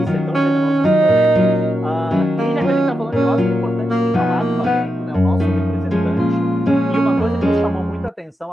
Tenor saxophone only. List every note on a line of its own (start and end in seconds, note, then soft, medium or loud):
0.35 0.86 C#4 medium
0.85 1.86 D#4 loud
2.38 2.67 A#3 medium
2.65 2.88 C#4 medium
2.90 3.06 A#3 soft
3.15 3.39 C#4 medium
3.91 4.17 A#3 medium
4.16 4.39 B3 medium
4.40 4.63 A#3 medium
4.66 4.81 B3 medium
6.18 6.70 F4 medium
6.68 6.93 C#4 medium
6.93 7.21 C#4 medium
7.20 7.44 A#3 medium
7.45 7.67 G#3 medium